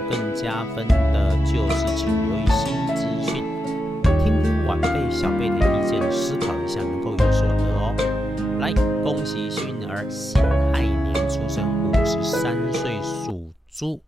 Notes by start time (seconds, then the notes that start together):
Already playing: C#2 C#3 G#3 B3 E4 B4
0.11 E4, cross-stick, closed hi-hat
0.50 B3, closed hi-hat
0.89 C#2 C#3 E3 A3 E4 C#5 E5, kick, closed hi-hat
1.30 E4, closed hi-hat
1.67 B3 E5, cross-stick, closed hi-hat
1.87 C#4
2.06 A3, closed hi-hat
2.46 B3 A5, kick, closed hi-hat
2.51 C#5
2.65 C#4
2.87 E4 E5, closed hi-hat
3.24 A4, cross-stick, closed hi-hat
3.64 C#4, closed hi-hat
4.04 D#2 D#3 G3 A#3 F4 G4 C#5, kick, closed hi-hat
4.43 G4, closed hi-hat
4.82 C#4 F5, cross-stick, closed hi-hat
5.22 G3, closed hi-hat
5.61 C#4 D#5, kick, closed hi-hat
5.65 G4
6.01 G4 C#5, closed hi-hat
6.40 A#4, cross-stick, closed hi-hat
6.79 C#4, closed hi-hat
7.17 G#1 G#2 C3 D#3 G#3 D#4 C5, kick, closed hi-hat
7.21 C4 D#4
7.58 D#4, closed hi-hat
7.98 C4 C5, cross-stick, closed hi-hat
8.37 G#3, closed hi-hat
8.76 C4 D#4 C5, kick, closed hi-hat
9.17 D#4, closed hi-hat
9.56 cross-stick, closed hi-hat
9.96 C4, closed hi-hat
10.35 C#2 C#3 E3 G#3 E4 C#5, kick, closed hi-hat
10.43 B4
10.51 C#5
10.74 E4, closed hi-hat
11.14 C#5, cross-stick, closed hi-hat
11.54 G#3, closed hi-hat
11.93 E5, kick, closed hi-hat
11.97 G#4
12.33 E4 B4, closed hi-hat
12.73 G#4, cross-stick, closed hi-hat
13.13 closed hi-hat